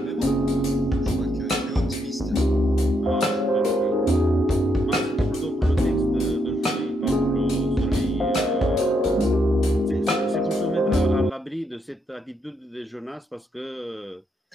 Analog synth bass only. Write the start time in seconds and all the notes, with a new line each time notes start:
0.22 F#1
1.07 G#1
1.50 A#1
1.76 A#1
2.20 G#1
2.36 C#2
3.06 E2
4.07 E2
4.50 F#2
4.93 G#2
5.19 G#2
5.62 D#2
5.78 G#1
6.48 F#1
7.07 F#1
7.92 G#1
8.36 A#1
8.62 A#1
9.05 G#1
9.22 C#2
9.91 E2
10.93 E2
11.20 F#2